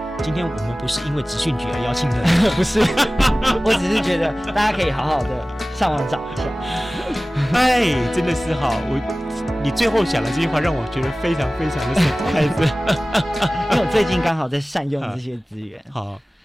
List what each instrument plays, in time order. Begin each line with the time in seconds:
Already playing: sub bass E1, grand piano A3 C#4 E4 A4, clean electric guitar A3 C#4 E4, harmonium E4 A4 C#5 A5
0.18 sub bass A1, grand piano G#3 A3 B3 E4 G#4, harmonium G#4 B4 G#5, kick, closed hi-hat, tambourine
0.58 closed hi-hat, tambourine
0.77 sub bass G#1
0.96 clean electric guitar G#3, snare, closed hi-hat, tambourine
1.33 sub bass A1, cello B3, closed hi-hat
1.73 clean electric guitar G#3 B3 E4, kick, closed hi-hat, tambourine
2.10 sub bass B1, kick, closed hi-hat, tambourine
2.49 cello A3, clean electric guitar B3 E4, snare, closed hi-hat, tambourine
2.88 sub bass E1, grand piano B3 E4 F#4 G#4, closed hi-hat, tambourine
2.92 cello A3
3.27 sub bass A1, grand piano D3 A3 F#4 A4, harmonium F#4 A4 F#5 A5, kick, closed hi-hat
3.66 cello C#4, closed hi-hat, tambourine
3.85 sub bass G#1
4.04 clean electric guitar A3, snare, closed hi-hat, tambourine
4.43 sub bass A1, closed hi-hat, tambourine
4.82 clean electric guitar A3 D4 F#4, kick, closed hi-hat, tambourine
5.19 sub bass B1, kick, closed hi-hat, tambourine
5.59 clean electric guitar A3 D4 F#4, snare, closed hi-hat, tambourine
5.98 sub bass E1, grand piano A3 D4 F#4 B4, closed hi-hat, tambourine
6.37 sub bass A1, grand piano G#3 A3 B3 E4 G4, harmonium E4 G#4 B4 G#5, violin section F#4, kick, closed hi-hat, tambourine
6.45 grand piano G#4
6.76 closed hi-hat, tambourine
6.95 sub bass G#1
7.14 clean electric guitar G#3, violin section E4, snare, closed hi-hat, tambourine
7.54 sub bass A1, cello B3, closed hi-hat, tambourine
7.92 clean electric guitar G#3 B3 E4, kick, closed hi-hat, tambourine
8.31 sub bass B1, kick, closed hi-hat, tambourine
8.70 cello A3, clean electric guitar B3 E4, snare, closed hi-hat, tambourine
9.08 sub bass E1, grand piano E3 B3 E4 G#4, cello A3, closed hi-hat, tambourine
9.48 sub bass A1, grand piano C#3 E3 A3 C#4 E4 A4, violin section F#4, harmonium A4 C#5 A5, kick, closed hi-hat
9.85 cello C#4, closed hi-hat, tambourine
10.05 sub bass G#1
10.25 clean electric guitar A3, snare, closed hi-hat, tambourine
10.63 sub bass A1, kick, closed hi-hat, tambourine
11.03 clean electric guitar A3 C#4 E4, violin section E4, kick, closed hi-hat, tambourine
11.40 sub bass B1, violin section F#4, kick, closed hi-hat, tambourine
11.78 clean electric guitar A3 C#4 E4, snare, closed hi-hat, tambourine
12.18 sub bass E1, grand piano A3 C#4 E4 A4, closed hi-hat, tambourine
12.56 sub bass A1, grand piano G#3 A3 B3 E4 G#4, violin section G#4, harmonium G#4 B4 G#5, kick, closed hi-hat, tambourine
12.95 closed hi-hat, tambourine
13.15 sub bass G#1
13.34 clean electric guitar G#3, snare, closed hi-hat, tambourine
13.72 sub bass A1, cello B3, closed hi-hat
14.11 clean electric guitar G#3 B3 E4, kick, closed hi-hat, tambourine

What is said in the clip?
今天我们不是因为职训局而邀请的？不是，我只是觉得大家可以好好的上网找一下。哎，真的是哈，我 你最后讲了这句话让我觉得非常非常的 surprise，因为我最近刚好在善用这些资源，好，